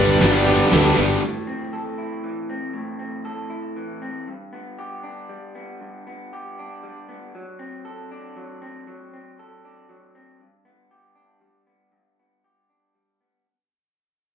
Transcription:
Already playing: fingered electric bass G1, clean electric guitar G2 G3 D4 G4, overdriven electric guitar G3 B3 G4 B4, distorted electric guitar B3, felt piano B4, ambient pad B4 D5 G5 D6, electric slide guitar D5
0.00 overdriven electric guitar D4
0.19 fingered electric bass G1, distorted electric guitar G3, overdriven electric guitar B3 D4 G4, clean electric guitar B3, snare, closed hi-hat
0.24 overdriven electric guitar B4
0.45 overdriven electric guitar G3 B3 D4 G4 B4, clean electric guitar G4
0.70 fingered electric bass D2, distorted electric guitar G3, overdriven electric guitar B3 D4 G4 B4, clean electric guitar D4, felt piano A4, snare, closed hi-hat
0.96 fingered electric bass G1, clean electric guitar G3, overdriven electric guitar G3 B3 D4 G4 B4, felt piano B4
1.22 clean electric guitar A2
1.47 clean electric guitar C4
1.73 clean electric guitar A4
1.98 clean electric guitar E4
2.24 clean electric guitar E3
2.50 clean electric guitar C4
2.73 clean electric guitar A2
2.99 clean electric guitar C4
3.25 clean electric guitar A4
3.50 clean electric guitar E4
3.76 clean electric guitar E3
4.02 clean electric guitar C4
4.28 clean electric guitar G2
4.53 clean electric guitar B3
4.79 clean electric guitar G4
5.03 clean electric guitar D4
5.29 clean electric guitar G3
5.55 clean electric guitar B3
5.81 clean electric guitar G2
6.07 clean electric guitar B3
6.33 clean electric guitar G4
6.59 clean electric guitar D4
6.83 clean electric guitar G3
7.09 clean electric guitar B3
7.35 clean electric guitar F#3
7.59 clean electric guitar C4
7.85 clean electric guitar A4
8.11 clean electric guitar D4
8.36 clean electric guitar F#3
8.62 clean electric guitar C4
8.87 clean electric guitar F#3
9.13 clean electric guitar C4
9.39 clean electric guitar A4
9.65 clean electric guitar D4
9.89 clean electric guitar F#3
10.15 clean electric guitar C4
10.40 clean electric guitar G2
10.65 clean electric guitar B3
10.91 clean electric guitar G4
11.15 clean electric guitar D4
11.41 clean electric guitar G3
11.67 clean electric guitar B3
11.92 clean electric guitar G2
12.19 clean electric guitar B3
12.44 clean electric guitar G4
12.70 clean electric guitar D4
12.95 clean electric guitar G3
13.20 clean electric guitar B3

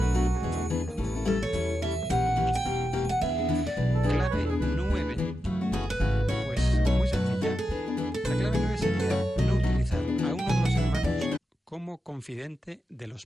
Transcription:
Already playing: upright bass B1, accordion B4
0.02 steel-string acoustic guitar A3 D4 F#4
0.14 steel-string acoustic guitar B2 F#3 A3 D4 F#4, accordion F#4
0.42 upright bass E2, steel-string acoustic guitar E3 B3 D4 G#4
0.70 steel-string acoustic guitar E3 B3 D4 G#4
0.97 upright bass A1, steel-string acoustic guitar E3 G3 C#4 E4 A4
1.15 steel-string acoustic guitar C#4 E4 A4
1.25 steel-string acoustic guitar E3 G3 C#4 E4 A4
1.43 steel-string acoustic guitar C#5
1.53 upright bass E2, steel-string acoustic guitar E3 G3 C#4 E4 A4
1.82 steel-string acoustic guitar E3 G3 C#4 E4 A4 E5
2.09 upright bass A#1, steel-string acoustic guitar E3 A#3 C#4 G4 A#4 F#5
2.26 steel-string acoustic guitar C#4 G4 A#4
2.36 steel-string acoustic guitar E3 A#3 C#4 G4 A#4
2.55 steel-string acoustic guitar G5
2.65 upright bass E1, steel-string acoustic guitar E3 A#3 C#4 G4 A#4
2.93 steel-string acoustic guitar E3 A#3 C#4 G4 A#4
3.09 steel-string acoustic guitar F#5
3.21 upright bass E2, steel-string acoustic guitar E3 B3 D4 G#4 E5
3.38 steel-string acoustic guitar B3 D4 G#4
3.49 steel-string acoustic guitar E3 B3 D4 G#4
3.67 steel-string acoustic guitar D5
3.76 upright bass B1, steel-string acoustic guitar E3 B3 D4 G#4
3.94 accordion A4
4.03 steel-string acoustic guitar E3 B3 D4 G#4, accordion G#4
4.21 accordion C#5
4.31 upright bass E2, steel-string acoustic guitar E3 B3 D4 G#4, accordion B4
4.45 accordion A4
4.49 steel-string acoustic guitar B3 D4 G#4, accordion G#4
4.60 upright bass C#2, steel-string acoustic guitar E3 B3 D4 G#4, accordion B4
4.88 upright bass D2, steel-string acoustic guitar E3 B3 D4 G#4
5.16 upright bass E2, steel-string acoustic guitar E3 B3 D4 G#4
5.44 upright bass F#2, steel-string acoustic guitar C#3 E3 A3 C#4 F#4
5.61 steel-string acoustic guitar A3 C#4 F#4
5.71 upright bass F#1, steel-string acoustic guitar C#3 E3 A3 C#4 F#4 G#4
5.90 steel-string acoustic guitar B4
6.00 upright bass G#1, steel-string acoustic guitar C#3 E3 A3 C#4 F#4
6.28 upright bass A1, steel-string acoustic guitar C#3 E3 A3 C#4 F#4 C#5
6.57 upright bass B1, steel-string acoustic guitar B2 F#3 A3 D#4 F#4 D#5
6.73 steel-string acoustic guitar A3 D#4 F#4
6.85 steel-string acoustic guitar B2 F#3 A3 D#4 F#4 C#5
7.12 upright bass F#2, steel-string acoustic guitar B2 F#3 A3 D#4 F#4 B4
7.41 steel-string acoustic guitar B2 F#3 A3 D#4 F#4 A4
7.59 steel-string acoustic guitar G#4
7.68 upright bass E2, steel-string acoustic guitar E3 B3 D4 G#4
7.86 steel-string acoustic guitar B3 D4 G#4
7.97 steel-string acoustic guitar E3 B3 D4 G#4
8.14 steel-string acoustic guitar A4
8.24 upright bass B1, steel-string acoustic guitar E3 B3 D4 G#4 B4
8.53 steel-string acoustic guitar E3 B3 D4 G#4
8.79 upright bass F#2, steel-string acoustic guitar C#3 E3 A3 C#4 F#4 A4
8.97 steel-string acoustic guitar A3 C#4 F#4 B4
9.09 steel-string acoustic guitar C#3 E3 A3 C#4 F#4 C#5
9.36 upright bass B1, steel-string acoustic guitar B2 F#3 A3 D#4 F#4 D#5
9.63 steel-string acoustic guitar B2 F#3 A3 D#4 F#4
9.91 upright bass E2, steel-string acoustic guitar E3 B3 D4 G#4
10.07 steel-string acoustic guitar B3 D4 G#4
10.18 steel-string acoustic guitar E3 B3 D4 G#4
10.39 steel-string acoustic guitar G5
10.47 upright bass B1, steel-string acoustic guitar E3 B3 D4 G#4 G#5
10.65 steel-string acoustic guitar F#5
10.75 steel-string acoustic guitar E3 B3 D4 G#4 E5
10.94 steel-string acoustic guitar D#5
11.03 upright bass E2, steel-string acoustic guitar E3 B3 D4 G#4 D5
11.20 steel-string acoustic guitar B3 D4 G#4 C#5
11.31 steel-string acoustic guitar E3 B3 D4 G#4 B4

